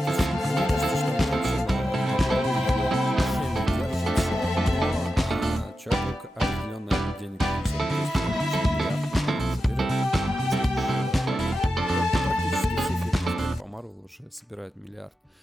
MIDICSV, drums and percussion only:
0, 0, Header, 1, 2, 480
1, 0, Start_track
1, 0, Tempo, 497925
1, 1627, Time_signature, 4, 2, 24, 8
1, 13115, End_track
2, 0, Start_track
2, 0, Title_t, "Drums"
2, 93, Note_on_c, 9, 42, 45
2, 183, Note_off_c, 9, 42, 0
2, 183, Note_on_c, 9, 42, 72
2, 185, Note_on_c, 9, 36, 112
2, 192, Note_on_c, 9, 62, 37
2, 202, Note_on_c, 9, 38, 116
2, 206, Note_on_c, 9, 39, 82
2, 280, Note_off_c, 9, 42, 0
2, 281, Note_off_c, 9, 36, 0
2, 288, Note_off_c, 9, 62, 0
2, 298, Note_off_c, 9, 38, 0
2, 303, Note_off_c, 9, 39, 0
2, 322, Note_on_c, 9, 63, 73
2, 322, Note_on_c, 9, 64, 78
2, 419, Note_off_c, 9, 63, 0
2, 419, Note_off_c, 9, 64, 0
2, 435, Note_on_c, 9, 46, 62
2, 532, Note_off_c, 9, 46, 0
2, 559, Note_on_c, 9, 42, 38
2, 575, Note_on_c, 9, 64, 76
2, 655, Note_off_c, 9, 42, 0
2, 664, Note_on_c, 9, 42, 68
2, 669, Note_on_c, 9, 36, 110
2, 671, Note_off_c, 9, 64, 0
2, 675, Note_on_c, 9, 63, 67
2, 761, Note_off_c, 9, 42, 0
2, 765, Note_off_c, 9, 36, 0
2, 771, Note_off_c, 9, 63, 0
2, 820, Note_on_c, 9, 62, 32
2, 913, Note_on_c, 9, 46, 70
2, 917, Note_off_c, 9, 62, 0
2, 917, Note_on_c, 9, 63, 56
2, 1009, Note_off_c, 9, 46, 0
2, 1014, Note_off_c, 9, 63, 0
2, 1043, Note_on_c, 9, 42, 35
2, 1140, Note_off_c, 9, 42, 0
2, 1149, Note_on_c, 9, 36, 100
2, 1155, Note_on_c, 9, 42, 73
2, 1159, Note_on_c, 9, 62, 31
2, 1166, Note_on_c, 9, 38, 110
2, 1171, Note_on_c, 9, 39, 81
2, 1246, Note_off_c, 9, 36, 0
2, 1251, Note_off_c, 9, 42, 0
2, 1256, Note_off_c, 9, 62, 0
2, 1263, Note_off_c, 9, 38, 0
2, 1267, Note_off_c, 9, 39, 0
2, 1299, Note_on_c, 9, 63, 62
2, 1386, Note_on_c, 9, 46, 65
2, 1396, Note_off_c, 9, 63, 0
2, 1483, Note_off_c, 9, 46, 0
2, 1528, Note_on_c, 9, 42, 45
2, 1624, Note_off_c, 9, 42, 0
2, 1629, Note_on_c, 9, 64, 86
2, 1632, Note_on_c, 9, 36, 114
2, 1636, Note_on_c, 9, 42, 75
2, 1725, Note_off_c, 9, 64, 0
2, 1729, Note_off_c, 9, 36, 0
2, 1732, Note_off_c, 9, 42, 0
2, 1779, Note_on_c, 9, 62, 37
2, 1875, Note_off_c, 9, 62, 0
2, 1875, Note_on_c, 9, 46, 71
2, 1972, Note_off_c, 9, 46, 0
2, 2016, Note_on_c, 9, 42, 49
2, 2111, Note_off_c, 9, 42, 0
2, 2111, Note_on_c, 9, 36, 116
2, 2111, Note_on_c, 9, 42, 81
2, 2129, Note_on_c, 9, 38, 115
2, 2134, Note_on_c, 9, 39, 83
2, 2207, Note_off_c, 9, 36, 0
2, 2207, Note_off_c, 9, 42, 0
2, 2225, Note_off_c, 9, 38, 0
2, 2230, Note_off_c, 9, 39, 0
2, 2238, Note_on_c, 9, 63, 75
2, 2238, Note_on_c, 9, 64, 73
2, 2334, Note_off_c, 9, 63, 0
2, 2334, Note_off_c, 9, 64, 0
2, 2353, Note_on_c, 9, 46, 67
2, 2450, Note_off_c, 9, 46, 0
2, 2480, Note_on_c, 9, 42, 38
2, 2486, Note_on_c, 9, 64, 70
2, 2576, Note_off_c, 9, 42, 0
2, 2582, Note_off_c, 9, 64, 0
2, 2588, Note_on_c, 9, 42, 70
2, 2588, Note_on_c, 9, 62, 34
2, 2588, Note_on_c, 9, 63, 71
2, 2594, Note_on_c, 9, 36, 123
2, 2684, Note_off_c, 9, 62, 0
2, 2684, Note_off_c, 9, 63, 0
2, 2685, Note_off_c, 9, 42, 0
2, 2690, Note_off_c, 9, 36, 0
2, 2830, Note_on_c, 9, 46, 66
2, 2844, Note_on_c, 9, 63, 54
2, 2926, Note_off_c, 9, 46, 0
2, 2940, Note_off_c, 9, 63, 0
2, 2962, Note_on_c, 9, 42, 36
2, 3058, Note_off_c, 9, 42, 0
2, 3069, Note_on_c, 9, 36, 109
2, 3076, Note_on_c, 9, 42, 70
2, 3087, Note_on_c, 9, 38, 112
2, 3092, Note_on_c, 9, 39, 93
2, 3166, Note_off_c, 9, 36, 0
2, 3173, Note_off_c, 9, 42, 0
2, 3184, Note_off_c, 9, 38, 0
2, 3188, Note_off_c, 9, 39, 0
2, 3208, Note_on_c, 9, 62, 29
2, 3208, Note_on_c, 9, 63, 69
2, 3301, Note_on_c, 9, 46, 60
2, 3305, Note_off_c, 9, 62, 0
2, 3305, Note_off_c, 9, 63, 0
2, 3397, Note_off_c, 9, 46, 0
2, 3444, Note_on_c, 9, 42, 51
2, 3540, Note_off_c, 9, 42, 0
2, 3546, Note_on_c, 9, 42, 73
2, 3548, Note_on_c, 9, 36, 112
2, 3552, Note_on_c, 9, 64, 80
2, 3643, Note_off_c, 9, 42, 0
2, 3644, Note_off_c, 9, 36, 0
2, 3648, Note_off_c, 9, 64, 0
2, 3785, Note_on_c, 9, 46, 69
2, 3881, Note_off_c, 9, 46, 0
2, 3920, Note_on_c, 9, 42, 46
2, 4014, Note_off_c, 9, 42, 0
2, 4014, Note_on_c, 9, 42, 74
2, 4024, Note_on_c, 9, 36, 117
2, 4032, Note_on_c, 9, 38, 110
2, 4037, Note_on_c, 9, 39, 84
2, 4039, Note_on_c, 9, 62, 42
2, 4110, Note_off_c, 9, 42, 0
2, 4120, Note_off_c, 9, 36, 0
2, 4128, Note_off_c, 9, 38, 0
2, 4133, Note_off_c, 9, 39, 0
2, 4135, Note_off_c, 9, 62, 0
2, 4163, Note_on_c, 9, 62, 36
2, 4163, Note_on_c, 9, 63, 76
2, 4163, Note_on_c, 9, 64, 79
2, 4259, Note_off_c, 9, 62, 0
2, 4259, Note_off_c, 9, 63, 0
2, 4259, Note_off_c, 9, 64, 0
2, 4260, Note_on_c, 9, 46, 57
2, 4357, Note_off_c, 9, 46, 0
2, 4384, Note_on_c, 9, 42, 39
2, 4402, Note_on_c, 9, 64, 78
2, 4480, Note_off_c, 9, 42, 0
2, 4493, Note_on_c, 9, 42, 68
2, 4498, Note_off_c, 9, 64, 0
2, 4500, Note_on_c, 9, 62, 33
2, 4500, Note_on_c, 9, 63, 65
2, 4507, Note_on_c, 9, 36, 121
2, 4590, Note_off_c, 9, 42, 0
2, 4596, Note_off_c, 9, 62, 0
2, 4596, Note_off_c, 9, 63, 0
2, 4603, Note_off_c, 9, 36, 0
2, 4654, Note_on_c, 9, 62, 30
2, 4748, Note_on_c, 9, 46, 69
2, 4751, Note_off_c, 9, 62, 0
2, 4752, Note_on_c, 9, 63, 57
2, 4844, Note_off_c, 9, 46, 0
2, 4848, Note_off_c, 9, 63, 0
2, 4876, Note_on_c, 9, 42, 37
2, 4973, Note_off_c, 9, 42, 0
2, 4985, Note_on_c, 9, 36, 99
2, 4989, Note_on_c, 9, 42, 77
2, 5001, Note_on_c, 9, 38, 98
2, 5005, Note_on_c, 9, 39, 80
2, 5082, Note_off_c, 9, 36, 0
2, 5086, Note_off_c, 9, 42, 0
2, 5097, Note_off_c, 9, 38, 0
2, 5102, Note_off_c, 9, 39, 0
2, 5115, Note_on_c, 9, 63, 63
2, 5211, Note_off_c, 9, 63, 0
2, 5228, Note_on_c, 9, 46, 65
2, 5325, Note_off_c, 9, 46, 0
2, 5362, Note_on_c, 9, 42, 46
2, 5459, Note_off_c, 9, 42, 0
2, 5701, Note_on_c, 9, 49, 80
2, 5704, Note_on_c, 9, 36, 106
2, 5713, Note_on_c, 9, 38, 98
2, 5797, Note_off_c, 9, 49, 0
2, 5801, Note_off_c, 9, 36, 0
2, 5809, Note_off_c, 9, 38, 0
2, 6185, Note_on_c, 9, 36, 110
2, 6198, Note_on_c, 9, 38, 108
2, 6282, Note_off_c, 9, 36, 0
2, 6295, Note_off_c, 9, 38, 0
2, 6662, Note_on_c, 9, 36, 115
2, 6672, Note_on_c, 9, 38, 100
2, 6759, Note_off_c, 9, 36, 0
2, 6768, Note_off_c, 9, 38, 0
2, 7135, Note_on_c, 9, 49, 74
2, 7140, Note_on_c, 9, 36, 104
2, 7146, Note_on_c, 9, 38, 90
2, 7231, Note_off_c, 9, 49, 0
2, 7236, Note_off_c, 9, 36, 0
2, 7243, Note_off_c, 9, 38, 0
2, 7378, Note_on_c, 9, 49, 88
2, 7379, Note_on_c, 9, 36, 104
2, 7474, Note_off_c, 9, 49, 0
2, 7476, Note_off_c, 9, 36, 0
2, 7611, Note_on_c, 9, 46, 72
2, 7707, Note_off_c, 9, 46, 0
2, 7852, Note_on_c, 9, 42, 74
2, 7857, Note_on_c, 9, 36, 104
2, 7871, Note_on_c, 9, 38, 116
2, 7875, Note_on_c, 9, 39, 93
2, 7949, Note_off_c, 9, 42, 0
2, 7953, Note_off_c, 9, 36, 0
2, 7967, Note_off_c, 9, 38, 0
2, 7972, Note_off_c, 9, 39, 0
2, 7990, Note_on_c, 9, 62, 37
2, 7990, Note_on_c, 9, 63, 82
2, 7990, Note_on_c, 9, 64, 84
2, 8086, Note_off_c, 9, 62, 0
2, 8086, Note_off_c, 9, 63, 0
2, 8086, Note_off_c, 9, 64, 0
2, 8098, Note_on_c, 9, 46, 66
2, 8195, Note_off_c, 9, 46, 0
2, 8234, Note_on_c, 9, 64, 79
2, 8329, Note_on_c, 9, 62, 31
2, 8329, Note_on_c, 9, 63, 73
2, 8330, Note_off_c, 9, 64, 0
2, 8334, Note_on_c, 9, 42, 73
2, 8339, Note_on_c, 9, 36, 107
2, 8425, Note_off_c, 9, 62, 0
2, 8425, Note_off_c, 9, 63, 0
2, 8430, Note_off_c, 9, 42, 0
2, 8436, Note_off_c, 9, 36, 0
2, 8481, Note_on_c, 9, 62, 34
2, 8486, Note_on_c, 9, 38, 35
2, 8577, Note_off_c, 9, 62, 0
2, 8579, Note_on_c, 9, 63, 56
2, 8580, Note_on_c, 9, 46, 72
2, 8582, Note_off_c, 9, 38, 0
2, 8676, Note_off_c, 9, 46, 0
2, 8676, Note_off_c, 9, 63, 0
2, 8815, Note_on_c, 9, 62, 32
2, 8819, Note_on_c, 9, 36, 96
2, 8823, Note_on_c, 9, 42, 76
2, 8835, Note_on_c, 9, 38, 108
2, 8839, Note_on_c, 9, 39, 86
2, 8911, Note_off_c, 9, 62, 0
2, 8916, Note_off_c, 9, 36, 0
2, 8920, Note_off_c, 9, 42, 0
2, 8931, Note_off_c, 9, 38, 0
2, 8936, Note_off_c, 9, 39, 0
2, 8941, Note_on_c, 9, 62, 27
2, 8941, Note_on_c, 9, 63, 64
2, 9038, Note_off_c, 9, 62, 0
2, 9038, Note_off_c, 9, 63, 0
2, 9057, Note_on_c, 9, 46, 60
2, 9154, Note_off_c, 9, 46, 0
2, 9295, Note_on_c, 9, 42, 71
2, 9296, Note_on_c, 9, 62, 39
2, 9297, Note_on_c, 9, 36, 103
2, 9391, Note_off_c, 9, 42, 0
2, 9393, Note_off_c, 9, 36, 0
2, 9393, Note_off_c, 9, 62, 0
2, 9537, Note_on_c, 9, 46, 68
2, 9633, Note_off_c, 9, 46, 0
2, 9771, Note_on_c, 9, 42, 76
2, 9776, Note_on_c, 9, 36, 113
2, 9790, Note_on_c, 9, 38, 109
2, 9794, Note_on_c, 9, 39, 92
2, 9868, Note_off_c, 9, 42, 0
2, 9872, Note_off_c, 9, 36, 0
2, 9886, Note_off_c, 9, 38, 0
2, 9890, Note_off_c, 9, 39, 0
2, 9907, Note_on_c, 9, 62, 36
2, 9907, Note_on_c, 9, 63, 79
2, 9907, Note_on_c, 9, 64, 78
2, 10004, Note_off_c, 9, 62, 0
2, 10004, Note_off_c, 9, 63, 0
2, 10004, Note_off_c, 9, 64, 0
2, 10023, Note_on_c, 9, 46, 57
2, 10119, Note_off_c, 9, 46, 0
2, 10143, Note_on_c, 9, 64, 88
2, 10239, Note_off_c, 9, 64, 0
2, 10253, Note_on_c, 9, 63, 66
2, 10257, Note_on_c, 9, 42, 70
2, 10261, Note_on_c, 9, 36, 116
2, 10350, Note_off_c, 9, 63, 0
2, 10353, Note_off_c, 9, 42, 0
2, 10357, Note_off_c, 9, 36, 0
2, 10396, Note_on_c, 9, 62, 33
2, 10492, Note_off_c, 9, 62, 0
2, 10498, Note_on_c, 9, 63, 52
2, 10504, Note_on_c, 9, 46, 70
2, 10595, Note_off_c, 9, 63, 0
2, 10600, Note_off_c, 9, 46, 0
2, 10738, Note_on_c, 9, 36, 105
2, 10739, Note_on_c, 9, 42, 76
2, 10750, Note_on_c, 9, 38, 103
2, 10751, Note_on_c, 9, 62, 29
2, 10754, Note_on_c, 9, 39, 83
2, 10834, Note_off_c, 9, 36, 0
2, 10835, Note_off_c, 9, 42, 0
2, 10846, Note_off_c, 9, 38, 0
2, 10847, Note_off_c, 9, 62, 0
2, 10851, Note_off_c, 9, 39, 0
2, 10871, Note_on_c, 9, 63, 67
2, 10967, Note_off_c, 9, 63, 0
2, 10979, Note_on_c, 9, 46, 63
2, 11076, Note_off_c, 9, 46, 0
2, 11217, Note_on_c, 9, 42, 76
2, 11219, Note_on_c, 9, 36, 113
2, 11228, Note_on_c, 9, 62, 41
2, 11313, Note_off_c, 9, 42, 0
2, 11315, Note_off_c, 9, 36, 0
2, 11325, Note_off_c, 9, 62, 0
2, 11351, Note_on_c, 9, 62, 38
2, 11447, Note_off_c, 9, 62, 0
2, 11458, Note_on_c, 9, 46, 70
2, 11555, Note_off_c, 9, 46, 0
2, 11694, Note_on_c, 9, 62, 46
2, 11695, Note_on_c, 9, 42, 81
2, 11699, Note_on_c, 9, 36, 107
2, 11713, Note_on_c, 9, 38, 108
2, 11718, Note_on_c, 9, 39, 94
2, 11790, Note_off_c, 9, 62, 0
2, 11791, Note_off_c, 9, 42, 0
2, 11795, Note_off_c, 9, 36, 0
2, 11810, Note_off_c, 9, 38, 0
2, 11814, Note_off_c, 9, 39, 0
2, 11818, Note_on_c, 9, 63, 75
2, 11818, Note_on_c, 9, 64, 72
2, 11915, Note_off_c, 9, 63, 0
2, 11915, Note_off_c, 9, 64, 0
2, 11943, Note_on_c, 9, 46, 60
2, 12039, Note_off_c, 9, 46, 0
2, 12081, Note_on_c, 9, 64, 75
2, 12178, Note_off_c, 9, 64, 0
2, 12180, Note_on_c, 9, 42, 68
2, 12180, Note_on_c, 9, 62, 34
2, 12180, Note_on_c, 9, 63, 68
2, 12184, Note_on_c, 9, 36, 103
2, 12277, Note_off_c, 9, 42, 0
2, 12277, Note_off_c, 9, 62, 0
2, 12277, Note_off_c, 9, 63, 0
2, 12280, Note_off_c, 9, 36, 0
2, 12330, Note_on_c, 9, 62, 32
2, 12333, Note_on_c, 9, 38, 36
2, 12422, Note_on_c, 9, 63, 55
2, 12424, Note_on_c, 9, 46, 72
2, 12426, Note_off_c, 9, 62, 0
2, 12429, Note_off_c, 9, 38, 0
2, 12519, Note_off_c, 9, 63, 0
2, 12520, Note_off_c, 9, 46, 0
2, 12661, Note_on_c, 9, 36, 108
2, 12664, Note_on_c, 9, 42, 70
2, 12675, Note_on_c, 9, 38, 114
2, 12680, Note_on_c, 9, 39, 85
2, 12757, Note_off_c, 9, 36, 0
2, 12760, Note_off_c, 9, 42, 0
2, 12772, Note_off_c, 9, 38, 0
2, 12776, Note_off_c, 9, 39, 0
2, 12802, Note_on_c, 9, 62, 31
2, 12802, Note_on_c, 9, 63, 69
2, 12899, Note_off_c, 9, 62, 0
2, 12899, Note_off_c, 9, 63, 0
2, 12899, Note_on_c, 9, 46, 59
2, 12996, Note_off_c, 9, 46, 0
2, 13115, End_track
0, 0, End_of_file